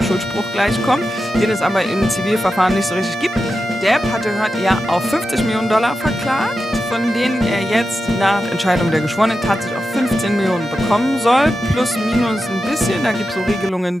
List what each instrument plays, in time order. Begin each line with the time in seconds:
Already playing: bagpipes A#2 A#3
0.00 bagpipes A#4, concert bass drum, snare
0.17 snare
0.34 snare
0.51 snare
0.64 bagpipes D5 F5, concert bass drum, snare
0.84 snare
0.98 bagpipes D5 F5, snare
1.18 bagpipes D#5, snare
1.34 bagpipes F5, concert bass drum, snare
1.52 snare
1.68 bagpipes D5, snare
1.85 bagpipes D#5, snare
2.02 bagpipes D5, concert bass drum, snare
2.19 snare
2.32 bagpipes A#4 F5, snare
2.52 bagpipes C5
2.66 bagpipes D5 F5, concert bass drum, snare
2.86 snare
3.02 snare
3.19 snare
3.33 bagpipes A#4 F5, concert bass drum, snare
3.50 bagpipes G5, snare
3.54 bagpipes F5
3.69 snare
3.87 bagpipes D5 D#5, snare
3.96 bagpipes D#5
4.03 bagpipes D5, concert bass drum, snare
4.17 bagpipes C5 F5, snare
4.37 snare
4.54 bagpipes A#4, snare
4.70 bagpipes D5, concert bass drum, snare
4.84 bagpipes F5, snare
4.89 bagpipes D#5
5.04 snare
5.22 bagpipes G5
5.38 bagpipes F5, concert bass drum, snare
5.55 snare
5.72 snare
5.89 snare
6.01 bagpipes C5
6.05 bagpipes A#4, concert bass drum, snare
6.22 bagpipes F5, snare
6.39 snare
6.56 bagpipes D#5, snare
6.73 bagpipes D5, concert bass drum, snare
6.91 bagpipes C5
7.04 bagpipes D5, snare
7.08 bagpipes C5
7.24 snare
7.29 bagpipes D5
7.33 bagpipes C5
7.41 bagpipes A#4, concert bass drum, snare
7.58 snare
7.75 snare
7.92 snare
8.08 concert bass drum, snare
8.25 snare
8.42 snare
8.59 snare
8.73 bagpipes C5, concert bass drum, snare
8.77 bagpipes A#4
8.89 bagpipes G5
8.93 bagpipes F5, snare
9.23 bagpipes D#5 G5, snare
9.42 bagpipes D5, concert bass drum, snare
9.56 bagpipes C5 F5
9.61 snare
9.67 bagpipes D5
9.74 bagpipes C5, snare
9.93 bagpipes A#4, snare
10.02 bagpipes D#5 F5
10.09 bagpipes D5, concert bass drum, snare
10.27 bagpipes C5, snare
10.44 snare
10.52 bagpipes C5 D5
10.61 bagpipes A#4
10.75 bagpipes A#4 C5, concert bass drum, snare
10.95 snare
11.29 snare
11.33 bagpipes F5
11.37 bagpipes D#5
11.45 bagpipes D5, concert bass drum, snare
11.62 snare
11.74 bagpipes F5
11.79 bagpipes D5, snare
11.92 bagpipes D#5 F5
11.96 snare
12.12 bagpipes F5, concert bass drum, snare
12.19 bagpipes D#5
12.26 bagpipes F5, snare
12.37 bagpipes G5
12.42 bagpipes D#5
12.47 bagpipes D5, snare
12.63 bagpipes D#5, snare
12.81 bagpipes D5, concert bass drum, snare
12.97 snare
13.14 bagpipes A#4, snare
13.29 bagpipes C5 D5
13.48 bagpipes D5, concert bass drum, snare
13.64 snare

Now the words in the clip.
Schuldspruch gleichkommt, den es aber in Zivilverfahren nicht so richtig gibt. Depp hatte Heard ja auf 50 Millionen Dollar verklagt, von denen er jetzt nach Entscheidung der Geschworenen tatsächlich auch 15 Millionen bekommen soll, plus minus ein bisschen. Da gibt es so Regelungen,